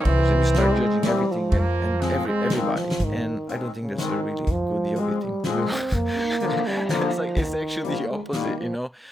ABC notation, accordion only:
X:1
M:3/4
L:1/8
Q:1/4=123
K:Fm
V:1 name="Accordion" clef=bass
z2 [=E,G,C] z [E,G,C] z | z2 [F,A,C] z [F,A,C] z | [K:Ab] z2 [E,A,C] z [E,A,C] z | z2 [F,A,C] z [F,A,C] z |
z2 [=D,F,B,] z [D,F,B,] z | z2 [E,G,B,] z [E,G,B,] z |]